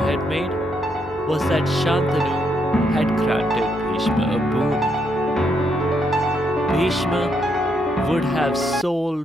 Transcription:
0.00 1.35 F#1 medium
0.00 1.35 F#2 medium
0.13 0.32 C#3 medium
0.26 0.44 C#4 medium
0.36 0.55 F#4 medium
0.48 0.67 A4 medium
0.61 0.79 C#5 medium
0.73 0.90 F#5 medium
0.83 1.01 A5 medium
0.95 1.13 F#5 medium
1.08 1.25 A4 medium
1.18 1.36 F#4 medium
1.29 1.40 C#4 medium
1.40 2.70 F#1 medium
1.40 2.70 F#2 medium
1.52 1.70 C#3 medium
1.64 1.81 C#4 medium
1.75 1.93 F#4 medium
1.86 2.04 A4 medium
1.98 2.15 C#5 medium
2.09 2.26 F#5 medium
2.20 2.37 A5 loud
2.31 2.48 F#5 medium
2.40 2.58 A4 medium
2.52 2.69 F#4 medium
2.63 2.74 C#4 medium
2.73 4.02 A1 medium
2.73 4.02 A2 medium
2.85 3.03 A3 medium
2.97 3.14 C#4 medium
3.07 3.25 F#4 medium
3.18 3.36 A4 medium
3.30 3.47 C#5 medium
3.41 3.58 F#5 medium
3.50 3.68 A5 medium
3.62 3.80 F#5 medium
3.73 3.91 A4 medium
3.84 4.02 F#4 medium
3.96 4.07 C#4 medium
4.06 5.34 D2 loud
4.17 4.35 A2 medium
4.28 4.46 D4 medium
4.39 4.57 F#4 medium
4.51 4.68 A4 medium
4.61 4.78 D5 medium
4.72 4.89 F#5 medium
4.82 5.00 A5 medium
4.94 5.12 F#5 medium
5.05 5.22 A4 medium
5.16 5.33 F#4 medium
5.27 5.38 D4 medium
5.36 6.62 F#1 medium
5.36 6.63 F#2 medium
5.48 5.65 F#3 medium
5.59 5.76 D4 medium
5.70 5.87 F#4 medium
5.80 5.98 A4 medium
5.91 6.09 D5 medium
6.02 6.19 F#5 medium
6.13 6.30 A5 loud
6.23 6.41 F#5 medium
6.34 6.52 A4 medium
6.46 6.63 F#4 medium
6.57 6.67 D4 medium
6.69 7.94 B1 loud
6.79 6.96 F#2 medium
6.90 7.07 D4 medium
7.00 7.17 F#4 medium
7.11 7.28 G#4 medium
7.22 7.39 D5 medium
7.32 7.50 F#5 medium
7.43 7.60 G#5 loud
7.54 7.72 F#5 medium
7.65 7.83 G#4 medium
7.76 7.93 F#4 medium
7.87 7.98 D4 medium
7.97 8.81 B1 loud
8.09 8.26 B2 medium
8.19 8.37 C#4 medium
8.30 8.47 F4 medium
8.41 8.58 G#4 medium
8.52 8.69 C#5 medium
8.62 8.79 F5 medium
8.73 8.81 G#5 loud

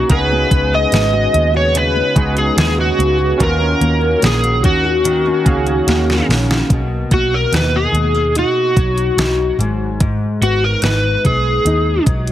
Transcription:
0.00 0.19 A#3 medium
0.00 0.13 C#4 medium
0.00 0.10 D#4 medium
0.00 0.19 D#4 medium
0.00 0.11 F#4 medium
0.00 0.55 F#4 medium
0.00 0.13 A#5 medium
0.09 0.43 C#2 loud
0.09 1.73 C#3 medium
0.09 1.12 B3 medium
0.09 1.12 D#4 medium
0.09 1.13 F#4 medium
0.09 1.13 G#4 medium
0.09 0.75 B4 loud
0.09 kick medium
0.09 closed hi-hat medium
0.32 0.72 B3 medium
0.51 0.84 C#2 medium
0.51 0.92 G#3 medium
0.51 kick medium
0.51 closed hi-hat medium
0.74 1.33 B3 medium
0.74 1.56 D#5 loud
0.92 1.26 G#1 medium
0.92 2.15 G#3 medium
0.92 snare loud
0.92 closed hi-hat medium
1.13 1.54 F#4 medium
1.34 2.00 D#2 medium
1.34 1.95 B3 medium
1.34 closed hi-hat medium
1.54 2.77 F#4 medium
1.54 1.77 C#5 medium
1.74 3.39 C#3 medium
1.74 2.34 B4 medium
1.74 closed hi-hat medium
1.96 2.36 B3 medium
2.15 2.49 C#2 loud
2.15 2.57 G#3 medium
2.15 2.92 B3 medium
2.15 2.93 D#4 medium
2.15 2.93 F#4 medium
2.15 2.94 G#4 medium
2.15 kick loud
2.15 closed hi-hat medium
2.37 2.97 B3 medium
2.37 2.58 G#4 medium
2.37 closed hi-hat soft
2.57 2.90 D#2 medium
2.57 3.49 G#3 medium
2.57 2.80 G#4 medium
2.57 snare loud
2.57 closed hi-hat medium
2.78 3.18 F#4 medium
2.78 3.43 F#4 medium
2.98 3.32 C#2 medium
2.98 3.48 B3 medium
2.98 closed hi-hat medium
3.18 4.43 F#4 medium
3.38 3.73 D#2 loud
3.38 5.04 D#3 medium
3.38 4.41 C#4 medium
3.38 4.41 F4 medium
3.38 4.42 F#4 medium
3.38 4.42 A#4 medium
3.38 kick medium
3.38 closed hi-hat medium
3.43 4.25 A#4 medium
3.60 4.00 C#4 medium
3.81 4.14 D#2 medium
3.81 4.22 A#3 medium
3.81 closed hi-hat medium
4.01 4.62 C#4 medium
4.22 4.64 A#1 medium
4.22 5.46 A#3 medium
4.22 4.65 G#4 medium
4.22 snare loud
4.22 closed hi-hat medium
4.43 4.84 F#4 medium
4.43 closed hi-hat soft
4.64 5.30 D#2 medium
4.64 5.25 C#4 medium
4.64 6.26 F#4 medium
4.64 kick medium
4.64 closed hi-hat medium
4.85 6.10 F#4 medium
5.04 6.72 D#3 medium
5.04 closed hi-hat medium
5.26 5.67 C#4 medium
5.45 5.79 C#2 medium
5.45 5.88 A#3 medium
5.45 6.22 C#4 medium
5.45 6.23 F#4 medium
5.45 6.23 G#4 medium
5.45 6.23 F5 medium
5.45 kick loud
5.45 closed hi-hat medium
5.67 6.29 C#4 soft
5.67 closed hi-hat soft
5.87 6.20 D#2 medium
5.87 7.12 A#3 medium
5.87 snare medium
5.87 closed hi-hat medium
6.10 6.51 F#4 medium
6.10 snare medium
6.29 6.62 A#1 medium
6.29 6.80 C#4 medium
6.29 snare medium
6.29 open hi-hat soft
6.51 7.53 F#4 medium
6.51 snare medium
6.70 7.03 B1 loud
6.70 9.60 B2 medium
6.70 kick medium
6.70 closed hi-hat medium
7.11 7.44 B1 medium
7.11 7.94 A#3 medium
7.11 7.34 F#4 medium
7.11 kick medium
7.11 closed hi-hat medium
7.34 7.52 A#4 medium
7.52 7.85 D#2 medium
7.52 8.36 D#4 medium
7.52 7.75 B4 loud
7.52 snare loud
7.52 closed hi-hat medium
7.76 8.38 G#4 medium
7.92 8.42 D#2 medium
7.92 8.14 G#3 medium
7.92 closed hi-hat medium
8.14 9.67 A#3 soft
8.35 9.17 D#4 medium
8.35 9.57 F#4 medium
8.35 closed hi-hat medium
8.76 9.09 B1 medium
8.76 10.04 F#3 medium
8.76 kick medium
8.76 closed hi-hat medium
8.98 closed hi-hat soft
9.17 9.50 B1 medium
9.17 10.83 D#4 medium
9.17 snare loud
9.17 closed hi-hat medium
9.58 10.25 G#1 medium
9.58 10.00 G#2 medium
9.58 closed hi-hat medium
10.00 12.32 G#2 medium
10.00 kick loud
10.00 closed hi-hat medium
10.41 10.74 G#1 medium
10.41 11.24 B3 medium
10.41 10.63 F#4 medium
10.41 closed hi-hat medium
10.64 10.84 A#4 medium
10.82 11.15 G#1 medium
10.82 11.65 D#4 medium
10.82 11.22 B4 loud
10.82 snare loud
10.82 closed hi-hat medium
11.25 11.58 B1 medium
11.25 12.32 B3 medium
11.25 12.03 G#4 medium
11.25 kick medium
11.25 closed hi-hat medium
11.65 11.98 D#2 medium
11.65 12.32 D#4 medium
11.65 closed hi-hat medium
12.06 12.32 B1 medium
12.06 12.32 F#3 medium
12.06 kick medium
12.06 closed hi-hat medium
12.27 closed hi-hat soft

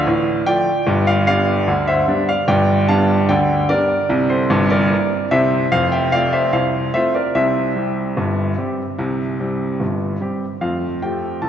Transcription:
0.00 0.43 D5 medium
0.00 0.46 F5 loud
0.07 0.41 A1 medium
0.07 0.41 A2 medium
0.46 0.68 F3 medium
0.46 0.69 A3 medium
0.46 0.69 F4 medium
0.46 1.03 D5 medium
0.46 1.07 G5 loud
0.87 1.21 G1 medium
0.87 1.21 G2 loud
1.07 1.26 D5 medium
1.07 1.26 F5 loud
1.27 1.49 G3 medium
1.27 1.50 B3 medium
1.27 1.50 D4 medium
1.27 1.84 D5 medium
1.27 1.87 F5 loud
1.68 2.02 D2 medium
1.68 2.02 D3 medium
1.87 2.25 C5 medium
1.87 2.28 E5 loud
2.08 2.30 G3 medium
2.08 2.30 B3 medium
2.08 2.30 D4 medium
2.29 2.47 D5 medium
2.29 2.48 F5 loud
2.48 2.82 G1 medium
2.48 2.82 G2 medium
2.48 2.86 D5 medium
2.48 2.88 G5 loud
2.88 3.10 G3 medium
2.88 3.11 B3 medium
2.88 3.11 D4 medium
2.88 3.26 F5 medium
2.88 3.29 A5 loud
3.29 3.63 D2 medium
3.29 3.63 D3 medium
3.29 3.67 D5 medium
3.29 3.69 G5 loud
3.69 3.91 G3 medium
3.69 3.92 B3 medium
3.69 3.92 D4 medium
3.69 4.26 A#4 medium
3.69 4.30 D5 loud
4.09 4.42 C2 medium
4.09 4.42 C3 loud
4.30 4.68 A4 medium
4.30 4.70 C5 medium
4.50 4.83 G1 loud
4.50 4.83 G2 loud
4.70 5.28 A#4 medium
4.70 5.31 D5 loud
4.90 5.13 A#3 medium
4.90 5.13 C4 medium
4.90 5.13 E4 soft
5.31 5.64 C2 medium
5.31 5.64 C3 loud
5.31 5.70 C5 medium
5.31 5.72 E5 loud
5.72 6.06 F1 medium
5.72 6.06 F2 medium
5.72 5.91 C5 medium
5.72 5.92 F5 loud
5.92 6.12 E5 medium
5.92 6.12 G5 medium
6.12 6.35 A3 medium
6.12 6.35 C4 medium
6.12 6.35 F4 medium
6.12 6.32 D5 medium
6.12 6.33 F5 loud
6.33 6.52 C5 medium
6.33 6.53 E5 loud
6.53 6.88 C2 medium
6.53 6.88 C3 medium
6.53 6.92 C5 medium
6.53 6.94 F5 medium
6.94 7.17 A3 medium
6.94 7.17 C4 medium
6.94 7.17 F4 medium
6.94 7.14 C5 medium
6.94 7.14 E5 loud
7.14 7.34 A#4 medium
7.14 7.35 D5 medium
7.35 7.70 C2 medium
7.35 7.70 C3 medium
7.35 10.18 C5 medium
7.35 10.22 E5 loud
7.76 7.98 G3 medium
7.76 7.99 C4 medium
7.76 7.99 G4 medium
8.17 8.52 G1 medium
8.17 8.52 G2 medium
8.58 8.81 G3 medium
8.58 8.81 C4 medium
8.58 8.81 G4 medium
8.98 9.34 C2 medium
8.98 9.33 C3 medium
9.40 9.62 G3 medium
9.40 9.62 C4 medium
9.40 9.63 G4 medium
9.80 10.15 G1 medium
9.80 10.15 G2 medium
10.21 10.43 G3 medium
10.21 10.44 C4 medium
10.21 10.44 G4 medium
10.61 10.96 F2 medium
10.61 10.85 A3 soft
10.61 11.00 F4 medium
10.61 11.03 F5 medium
11.02 11.25 A3 soft
11.02 11.25 C4 soft
11.02 11.25 F4 soft
11.02 11.41 G4 medium
11.02 11.43 G5 medium
11.42 11.49 C2 medium
11.42 11.49 A4 medium
11.42 11.49 A5 medium

